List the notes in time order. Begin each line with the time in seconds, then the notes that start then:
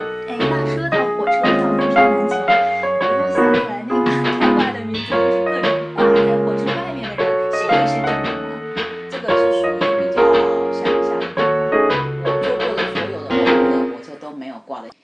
Already playing: B1 A4 D#5 F#5
0.39 C#2 A3 C#4 D#4 F#4, snare, hi-hat pedal
0.92 A#1 G#4 D#5, brush sweep, snare
1.27 F5
1.43 D#2 G#3 C4 C#4 F4 D#5, snare, hi-hat pedal
1.79 C#5, snare
1.96 F2 G#4 C#5 F5, brush sweep, snare
2.31 F#5
2.48 F#2 F5, snare, hi-hat pedal
2.83 C#5
3.01 G#2 F#4 C#5, brush sweep, snare
3.19 F#2
3.35 D#2 A#3 B3 D#4 F#4 C#5
3.53 B2 B4, snare, hi-hat pedal
3.90 B3 F4 G#4
4.06 C#3, mid tom
4.23 B2, snare
4.40 G#2 G#3 B3 D#4 F4, snare
4.58 G#2, snare, hi-hat pedal
4.94 kick, crash
5.10 F#2 F4 A#4 C#5, brush sweep, snare
5.46 D#5
5.63 D#2 C#5, snare, hi-hat pedal
5.98 G#3 A#3 C#4 F4 A#4, snare
6.15 C#2, brush sweep, snare
6.66 C2, snare, hi-hat pedal
7.02 snare
7.18 B1 F#4 A4 C#5, brush sweep, snare
7.53 D#5
7.69 C#2 A3 C#4 D#4 A4 F5, snare, hi-hat pedal
8.04 A4 D#5 F#5, snare
8.23 D#2, brush sweep, snare
8.76 F2, snare, hi-hat pedal
9.12 snare
9.28 F#2 F4 A#4 C#5, brush sweep, snare
9.64 D#5
9.81 G#2 C#5, snare, hi-hat pedal
9.98 F#2
10.15 F2 A#3 C#4 F4 G#4 A#4, snare
10.33 F#2, brush sweep, snare
10.85 F2 A#3 C#4 F4 G#4, snare, hi-hat pedal
11.20 snare
11.37 D#2 F#4 A4 C#5, brush sweep, snare
11.72 A3 C#4 D#4 G#4 D#5, muted upright bass stroke
11.89 C#2 B4, snare, hi-hat pedal
12.25 F#4 A4 C#5, snare
12.41 B1, snare
12.59 snare
12.77 snare
12.95 G#1, snare, hi-hat pedal
13.30 A#2 C4 C#4 F4 A#4, kick, crash
13.46 A#1 C4 C#4 F4 G#4 A#4, snare, floor tom, open hi-hat